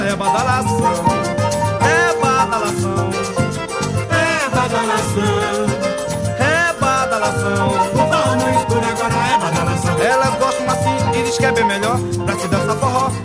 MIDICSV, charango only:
0, 0, Header, 1, 2, 480
1, 0, Start_track
1, 0, Key_signature, -2, "minor"
1, 0, Tempo, 769231
1, 167, Time_signature, 3, 2, 24, 8
1, 8200, End_track
2, 0, Start_track
2, 0, Title_t, "Charango"
2, 0, Program_c, 0, 24
2, 159, Note_on_c, 0, 67, 58
2, 161, Note_on_c, 0, 79, 73
2, 163, Note_on_c, 0, 70, 70
2, 166, Note_on_c, 0, 74, 72
2, 166, Note_on_c, 0, 82, 72
2, 392, Note_off_c, 0, 79, 0
2, 395, Note_off_c, 0, 70, 0
2, 399, Note_on_c, 0, 79, 40
2, 400, Note_off_c, 0, 74, 0
2, 400, Note_off_c, 0, 82, 0
2, 402, Note_on_c, 0, 70, 45
2, 403, Note_off_c, 0, 67, 0
2, 407, Note_on_c, 0, 74, 51
2, 408, Note_on_c, 0, 82, 50
2, 516, Note_off_c, 0, 82, 0
2, 521, Note_off_c, 0, 74, 0
2, 523, Note_off_c, 0, 70, 0
2, 523, Note_on_c, 0, 82, 48
2, 524, Note_off_c, 0, 79, 0
2, 528, Note_on_c, 0, 74, 40
2, 530, Note_on_c, 0, 70, 36
2, 640, Note_off_c, 0, 70, 0
2, 644, Note_off_c, 0, 74, 0
2, 646, Note_off_c, 0, 82, 0
2, 647, Note_on_c, 0, 70, 57
2, 647, Note_on_c, 0, 79, 49
2, 651, Note_on_c, 0, 74, 53
2, 653, Note_on_c, 0, 82, 54
2, 881, Note_off_c, 0, 79, 0
2, 884, Note_off_c, 0, 70, 0
2, 886, Note_off_c, 0, 74, 0
2, 888, Note_off_c, 0, 82, 0
2, 888, Note_on_c, 0, 79, 47
2, 891, Note_on_c, 0, 70, 44
2, 893, Note_on_c, 0, 74, 51
2, 895, Note_on_c, 0, 82, 52
2, 995, Note_off_c, 0, 82, 0
2, 999, Note_off_c, 0, 74, 0
2, 1003, Note_on_c, 0, 82, 43
2, 1005, Note_off_c, 0, 70, 0
2, 1007, Note_on_c, 0, 74, 46
2, 1009, Note_off_c, 0, 79, 0
2, 1012, Note_on_c, 0, 70, 41
2, 1120, Note_off_c, 0, 70, 0
2, 1123, Note_off_c, 0, 82, 0
2, 1124, Note_off_c, 0, 74, 0
2, 1124, Note_on_c, 0, 67, 61
2, 1128, Note_on_c, 0, 70, 71
2, 1129, Note_on_c, 0, 79, 70
2, 1131, Note_on_c, 0, 82, 69
2, 1132, Note_on_c, 0, 74, 70
2, 1361, Note_off_c, 0, 79, 0
2, 1362, Note_off_c, 0, 70, 0
2, 1367, Note_off_c, 0, 67, 0
2, 1368, Note_off_c, 0, 74, 0
2, 1368, Note_off_c, 0, 82, 0
2, 1368, Note_on_c, 0, 79, 50
2, 1370, Note_on_c, 0, 70, 53
2, 1375, Note_on_c, 0, 74, 55
2, 1376, Note_on_c, 0, 82, 52
2, 1478, Note_off_c, 0, 82, 0
2, 1485, Note_on_c, 0, 82, 44
2, 1486, Note_off_c, 0, 74, 0
2, 1488, Note_off_c, 0, 70, 0
2, 1489, Note_off_c, 0, 79, 0
2, 1494, Note_on_c, 0, 74, 47
2, 1496, Note_on_c, 0, 70, 40
2, 1606, Note_off_c, 0, 74, 0
2, 1608, Note_off_c, 0, 82, 0
2, 1609, Note_on_c, 0, 69, 42
2, 1612, Note_on_c, 0, 72, 46
2, 1613, Note_off_c, 0, 70, 0
2, 1616, Note_on_c, 0, 77, 51
2, 1841, Note_off_c, 0, 69, 0
2, 1846, Note_off_c, 0, 72, 0
2, 1849, Note_on_c, 0, 69, 49
2, 1850, Note_off_c, 0, 77, 0
2, 1854, Note_on_c, 0, 72, 50
2, 1858, Note_on_c, 0, 77, 54
2, 1960, Note_off_c, 0, 77, 0
2, 1965, Note_off_c, 0, 72, 0
2, 1967, Note_on_c, 0, 77, 48
2, 1970, Note_off_c, 0, 69, 0
2, 1974, Note_on_c, 0, 72, 41
2, 2089, Note_off_c, 0, 72, 0
2, 2089, Note_off_c, 0, 77, 0
2, 2094, Note_on_c, 0, 69, 64
2, 2097, Note_on_c, 0, 72, 72
2, 2099, Note_on_c, 0, 77, 71
2, 2326, Note_off_c, 0, 69, 0
2, 2331, Note_off_c, 0, 72, 0
2, 2333, Note_on_c, 0, 69, 50
2, 2335, Note_off_c, 0, 77, 0
2, 2339, Note_on_c, 0, 72, 42
2, 2343, Note_on_c, 0, 77, 46
2, 2451, Note_off_c, 0, 77, 0
2, 2452, Note_off_c, 0, 69, 0
2, 2455, Note_off_c, 0, 72, 0
2, 2458, Note_on_c, 0, 77, 46
2, 2466, Note_on_c, 0, 72, 40
2, 2572, Note_off_c, 0, 72, 0
2, 2575, Note_off_c, 0, 77, 0
2, 2577, Note_on_c, 0, 69, 53
2, 2580, Note_on_c, 0, 72, 54
2, 2583, Note_on_c, 0, 77, 53
2, 2806, Note_off_c, 0, 69, 0
2, 2813, Note_off_c, 0, 72, 0
2, 2813, Note_on_c, 0, 69, 52
2, 2816, Note_off_c, 0, 77, 0
2, 2821, Note_on_c, 0, 72, 63
2, 2823, Note_on_c, 0, 77, 67
2, 2923, Note_off_c, 0, 77, 0
2, 2928, Note_off_c, 0, 72, 0
2, 2930, Note_on_c, 0, 77, 57
2, 2933, Note_off_c, 0, 69, 0
2, 2940, Note_on_c, 0, 72, 44
2, 3051, Note_off_c, 0, 77, 0
2, 3052, Note_on_c, 0, 70, 59
2, 3056, Note_off_c, 0, 72, 0
2, 3057, Note_on_c, 0, 74, 74
2, 3059, Note_on_c, 0, 77, 80
2, 3284, Note_off_c, 0, 70, 0
2, 3288, Note_off_c, 0, 74, 0
2, 3291, Note_on_c, 0, 70, 50
2, 3294, Note_off_c, 0, 77, 0
2, 3296, Note_on_c, 0, 74, 47
2, 3302, Note_on_c, 0, 77, 45
2, 3409, Note_off_c, 0, 77, 0
2, 3412, Note_off_c, 0, 70, 0
2, 3414, Note_off_c, 0, 74, 0
2, 3417, Note_on_c, 0, 77, 48
2, 3424, Note_on_c, 0, 74, 36
2, 3531, Note_off_c, 0, 74, 0
2, 3533, Note_on_c, 0, 70, 55
2, 3535, Note_off_c, 0, 77, 0
2, 3539, Note_on_c, 0, 74, 57
2, 3542, Note_on_c, 0, 77, 63
2, 3768, Note_off_c, 0, 70, 0
2, 3776, Note_off_c, 0, 74, 0
2, 3776, Note_on_c, 0, 70, 49
2, 3778, Note_off_c, 0, 77, 0
2, 3782, Note_on_c, 0, 74, 50
2, 3787, Note_on_c, 0, 77, 50
2, 3888, Note_off_c, 0, 77, 0
2, 3894, Note_off_c, 0, 70, 0
2, 3896, Note_on_c, 0, 77, 48
2, 3897, Note_off_c, 0, 74, 0
2, 3906, Note_on_c, 0, 74, 41
2, 4010, Note_off_c, 0, 74, 0
2, 4011, Note_off_c, 0, 77, 0
2, 4014, Note_on_c, 0, 70, 66
2, 4017, Note_on_c, 0, 74, 72
2, 4018, Note_on_c, 0, 77, 68
2, 4247, Note_off_c, 0, 70, 0
2, 4250, Note_off_c, 0, 74, 0
2, 4254, Note_on_c, 0, 70, 50
2, 4256, Note_off_c, 0, 77, 0
2, 4258, Note_on_c, 0, 74, 60
2, 4264, Note_on_c, 0, 77, 52
2, 4367, Note_off_c, 0, 77, 0
2, 4373, Note_off_c, 0, 70, 0
2, 4375, Note_off_c, 0, 74, 0
2, 4375, Note_on_c, 0, 77, 47
2, 4382, Note_on_c, 0, 74, 38
2, 4490, Note_off_c, 0, 77, 0
2, 4493, Note_on_c, 0, 79, 53
2, 4497, Note_off_c, 0, 74, 0
2, 4497, Note_on_c, 0, 70, 56
2, 4501, Note_on_c, 0, 75, 46
2, 4503, Note_on_c, 0, 82, 58
2, 4724, Note_off_c, 0, 79, 0
2, 4727, Note_off_c, 0, 70, 0
2, 4730, Note_off_c, 0, 75, 0
2, 4732, Note_on_c, 0, 79, 46
2, 4733, Note_off_c, 0, 82, 0
2, 4734, Note_on_c, 0, 70, 42
2, 4738, Note_on_c, 0, 75, 51
2, 4740, Note_on_c, 0, 82, 54
2, 4847, Note_off_c, 0, 82, 0
2, 4850, Note_off_c, 0, 75, 0
2, 4852, Note_off_c, 0, 79, 0
2, 4854, Note_off_c, 0, 70, 0
2, 4854, Note_on_c, 0, 82, 45
2, 4857, Note_on_c, 0, 75, 44
2, 4862, Note_on_c, 0, 70, 41
2, 4972, Note_off_c, 0, 70, 0
2, 4972, Note_off_c, 0, 75, 0
2, 4974, Note_off_c, 0, 82, 0
2, 4975, Note_on_c, 0, 67, 60
2, 4978, Note_on_c, 0, 79, 64
2, 4979, Note_on_c, 0, 70, 62
2, 4980, Note_on_c, 0, 75, 70
2, 4980, Note_on_c, 0, 82, 73
2, 5203, Note_off_c, 0, 79, 0
2, 5206, Note_off_c, 0, 70, 0
2, 5209, Note_off_c, 0, 75, 0
2, 5210, Note_on_c, 0, 79, 46
2, 5212, Note_off_c, 0, 82, 0
2, 5214, Note_off_c, 0, 67, 0
2, 5214, Note_on_c, 0, 70, 46
2, 5216, Note_on_c, 0, 75, 51
2, 5220, Note_on_c, 0, 82, 53
2, 5329, Note_off_c, 0, 82, 0
2, 5332, Note_off_c, 0, 79, 0
2, 5333, Note_off_c, 0, 70, 0
2, 5335, Note_off_c, 0, 75, 0
2, 5336, Note_on_c, 0, 82, 50
2, 5342, Note_on_c, 0, 75, 44
2, 5345, Note_on_c, 0, 70, 34
2, 5452, Note_off_c, 0, 70, 0
2, 5453, Note_off_c, 0, 75, 0
2, 5455, Note_off_c, 0, 82, 0
2, 5456, Note_on_c, 0, 79, 48
2, 5459, Note_on_c, 0, 70, 50
2, 5460, Note_on_c, 0, 75, 53
2, 5466, Note_on_c, 0, 82, 51
2, 5684, Note_off_c, 0, 79, 0
2, 5689, Note_off_c, 0, 70, 0
2, 5691, Note_on_c, 0, 79, 55
2, 5692, Note_off_c, 0, 75, 0
2, 5694, Note_off_c, 0, 82, 0
2, 5697, Note_on_c, 0, 70, 65
2, 5699, Note_on_c, 0, 75, 57
2, 5702, Note_on_c, 0, 82, 55
2, 5808, Note_off_c, 0, 82, 0
2, 5812, Note_off_c, 0, 79, 0
2, 5815, Note_off_c, 0, 70, 0
2, 5815, Note_on_c, 0, 82, 48
2, 5816, Note_off_c, 0, 75, 0
2, 5823, Note_on_c, 0, 75, 51
2, 5825, Note_on_c, 0, 70, 47
2, 5932, Note_off_c, 0, 70, 0
2, 5934, Note_off_c, 0, 82, 0
2, 5936, Note_on_c, 0, 67, 66
2, 5937, Note_off_c, 0, 75, 0
2, 5938, Note_on_c, 0, 79, 76
2, 5939, Note_on_c, 0, 70, 70
2, 5940, Note_on_c, 0, 74, 77
2, 5943, Note_on_c, 0, 82, 67
2, 6171, Note_off_c, 0, 79, 0
2, 6173, Note_off_c, 0, 70, 0
2, 6174, Note_off_c, 0, 67, 0
2, 6176, Note_off_c, 0, 74, 0
2, 6178, Note_off_c, 0, 82, 0
2, 6178, Note_on_c, 0, 79, 44
2, 6180, Note_on_c, 0, 70, 50
2, 6185, Note_on_c, 0, 74, 50
2, 6187, Note_on_c, 0, 82, 44
2, 6291, Note_off_c, 0, 82, 0
2, 6295, Note_off_c, 0, 79, 0
2, 6296, Note_off_c, 0, 74, 0
2, 6297, Note_off_c, 0, 70, 0
2, 6299, Note_on_c, 0, 82, 45
2, 6303, Note_on_c, 0, 74, 37
2, 6307, Note_on_c, 0, 70, 38
2, 6410, Note_off_c, 0, 70, 0
2, 6413, Note_off_c, 0, 74, 0
2, 6414, Note_off_c, 0, 82, 0
2, 6415, Note_on_c, 0, 79, 53
2, 6417, Note_on_c, 0, 70, 55
2, 6421, Note_on_c, 0, 74, 57
2, 6421, Note_on_c, 0, 82, 60
2, 6647, Note_off_c, 0, 79, 0
2, 6651, Note_off_c, 0, 70, 0
2, 6654, Note_off_c, 0, 74, 0
2, 6654, Note_on_c, 0, 79, 52
2, 6657, Note_off_c, 0, 82, 0
2, 6658, Note_on_c, 0, 70, 45
2, 6661, Note_on_c, 0, 74, 50
2, 6664, Note_on_c, 0, 82, 49
2, 6768, Note_off_c, 0, 82, 0
2, 6771, Note_off_c, 0, 74, 0
2, 6773, Note_off_c, 0, 79, 0
2, 6775, Note_off_c, 0, 70, 0
2, 6775, Note_on_c, 0, 82, 45
2, 6779, Note_on_c, 0, 74, 42
2, 6783, Note_on_c, 0, 70, 39
2, 6894, Note_off_c, 0, 70, 0
2, 6894, Note_off_c, 0, 82, 0
2, 6896, Note_off_c, 0, 74, 0
2, 6898, Note_on_c, 0, 67, 67
2, 6900, Note_on_c, 0, 79, 64
2, 6902, Note_on_c, 0, 70, 69
2, 6904, Note_on_c, 0, 74, 62
2, 6905, Note_on_c, 0, 82, 76
2, 7122, Note_off_c, 0, 79, 0
2, 7128, Note_off_c, 0, 70, 0
2, 7130, Note_on_c, 0, 79, 47
2, 7131, Note_off_c, 0, 74, 0
2, 7132, Note_off_c, 0, 82, 0
2, 7135, Note_off_c, 0, 67, 0
2, 7136, Note_on_c, 0, 70, 53
2, 7139, Note_on_c, 0, 74, 50
2, 7140, Note_on_c, 0, 82, 57
2, 7242, Note_off_c, 0, 82, 0
2, 7246, Note_off_c, 0, 74, 0
2, 7250, Note_on_c, 0, 82, 43
2, 7251, Note_off_c, 0, 70, 0
2, 7251, Note_off_c, 0, 79, 0
2, 7254, Note_on_c, 0, 74, 43
2, 7258, Note_on_c, 0, 70, 37
2, 7363, Note_off_c, 0, 70, 0
2, 7365, Note_on_c, 0, 69, 47
2, 7370, Note_on_c, 0, 72, 48
2, 7371, Note_off_c, 0, 82, 0
2, 7373, Note_off_c, 0, 74, 0
2, 7374, Note_on_c, 0, 77, 53
2, 7594, Note_off_c, 0, 69, 0
2, 7600, Note_off_c, 0, 72, 0
2, 7602, Note_on_c, 0, 69, 41
2, 7605, Note_off_c, 0, 77, 0
2, 7607, Note_on_c, 0, 72, 52
2, 7613, Note_on_c, 0, 77, 47
2, 7715, Note_off_c, 0, 77, 0
2, 7720, Note_off_c, 0, 72, 0
2, 7723, Note_on_c, 0, 77, 50
2, 7727, Note_off_c, 0, 69, 0
2, 7731, Note_on_c, 0, 72, 39
2, 7841, Note_off_c, 0, 72, 0
2, 7844, Note_off_c, 0, 77, 0
2, 7844, Note_on_c, 0, 69, 65
2, 7848, Note_on_c, 0, 72, 70
2, 7851, Note_on_c, 0, 77, 75
2, 8079, Note_off_c, 0, 69, 0
2, 8084, Note_off_c, 0, 72, 0
2, 8086, Note_on_c, 0, 69, 43
2, 8088, Note_off_c, 0, 77, 0
2, 8092, Note_on_c, 0, 72, 47
2, 8096, Note_on_c, 0, 77, 51
2, 8196, Note_off_c, 0, 77, 0
2, 8200, Note_off_c, 0, 69, 0
2, 8200, Note_off_c, 0, 72, 0
2, 8200, End_track
0, 0, End_of_file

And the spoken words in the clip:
é badalação É badalação badalação, É badalação. O forró no escuro agora é badalação. Elas gostam assim e diz que é bem melhor. Pra se dançar forró,